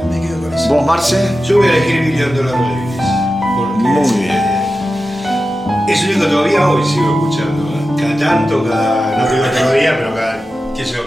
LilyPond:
<<
  \new Staff \with { instrumentName = "Grand piano" } { \time 6/8 \key e \minor \tempo 4. = 45 r8 e''8 d''8 b''4 a''8 | g''8 b''8 a''8 g''4 fis''8 | gis''4 c'''8 b''4. | a''8 g''8 fis''8 e''4 r8 | }
  \new Staff \with { instrumentName = "Grand piano" } { \clef bass \time 6/8 \key e \minor e,8 b8 b,8 c8 b,8 b8 | g,8 b8 g8 a8 g8 b8 | gis,8 d'8 d8 e8 d8 d'8 | a,8 c'8 a8 b8 a8 c'8 | }
>>